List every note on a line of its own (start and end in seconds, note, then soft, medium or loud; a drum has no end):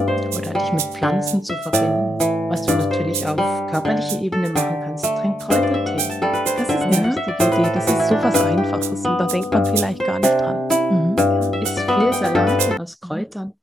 0.00 1.32 G2 medium
0.00 1.36 A3 medium
0.00 0.31 G4 medium
0.00 0.95 D5 medium
0.08 1.26 C5 medium
0.32 shaker medium
0.44 shaker soft
0.55 1.08 G3 medium
0.79 shaker medium
0.91 shaker soft
1.03 1.32 D3 medium
1.27 shaker medium
1.49 2.53 E5 medium
1.63 shaker soft
1.73 2.73 A2 medium
1.73 2.68 D5 medium
1.73 shaker medium
2.20 2.73 E3 medium
2.20 shaker medium
2.56 shaker soft
2.68 4.15 G2 medium
2.68 3.79 D5 medium
2.68 shaker medium
2.80 shaker soft
2.91 4.10 C5 medium
3.15 shaker medium
3.27 shaker soft
3.38 3.91 G3 medium
3.74 shaker soft
3.85 4.15 D3 medium
4.09 shaker medium
4.32 5.64 A4 medium
4.45 shaker soft
4.55 5.57 D3 medium
4.55 5.92 G4 medium
4.55 shaker medium
5.03 7.03 A3 medium
5.03 shaker medium
5.40 shaker soft
5.50 6.98 G2 medium
5.50 6.39 C5 medium
5.50 shaker medium
5.63 6.57 D5 medium
5.74 6.69 E5 medium
5.86 6.28 F#5 medium
5.98 6.87 G5 medium
5.98 shaker medium
6.10 6.97 A5 medium
6.10 shaker soft
6.22 6.75 G3 medium
6.22 7.54 A4 medium
6.33 7.46 B4 medium
6.33 shaker soft
6.46 7.40 C5 medium
6.46 shaker medium
6.58 7.28 D5 medium
6.58 shaker soft
6.69 6.98 D3 medium
6.69 7.16 E5 medium
6.69 shaker soft
6.81 7.04 F#5 medium
6.92 7.85 G5 medium
6.92 shaker medium
7.04 7.82 F#5 medium
7.17 8.20 E5 medium
7.28 8.39 D5 medium
7.40 8.40 A2 medium
7.40 8.41 C5 medium
7.40 shaker medium
7.52 8.34 B4 medium
7.52 shaker soft
7.64 8.95 A4 medium
7.64 shaker soft
7.76 8.57 G4 medium
7.87 8.40 E3 medium
7.87 8.40 F#4 medium
7.87 shaker medium
8.00 8.22 E4 medium
8.11 9.79 D4 medium
8.23 9.79 E4 medium
8.34 9.51 G2 medium
8.34 9.58 B4 medium
8.34 shaker medium
8.58 9.99 G4 medium
8.82 shaker medium
9.05 10.06 B3 medium
9.29 shaker medium
9.42 shaker soft
9.52 9.82 G2 medium
9.65 shaker soft
9.77 shaker medium
10.00 11.19 C5 medium
10.23 11.24 C3 medium
10.23 11.91 D4 medium
10.23 shaker medium
10.70 12.27 E4 medium
10.70 shaker medium
11.18 12.34 G2 medium
11.18 shaker medium
11.42 shaker soft
11.53 11.88 E5 medium
11.65 12.00 F#5 medium
11.65 shaker medium
11.77 12.77 D5 medium
11.88 12.65 B3 medium
11.88 12.77 E5 medium
12.00 12.30 F#5 medium
12.12 12.77 G5 medium
12.12 shaker medium
12.24 12.77 G4 medium
12.24 shaker soft
12.35 12.65 G2 medium
12.35 12.70 A4 medium
12.47 12.77 B4 medium
12.47 shaker soft
12.59 12.77 C5 medium
12.59 shaker medium
12.71 12.77 A4 medium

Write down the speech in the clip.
Oder dich mit Pflanzen zu verbinden. Was du natürlich auf körperlicher Ebene machen kannst, trink Kräutertee. Das ist Ja. eine lustige Idee. Das ist so was Einfaches und da denkt man vielleicht gar nicht dran. Mhm. Ja, isst viel Salate aus Kräutern.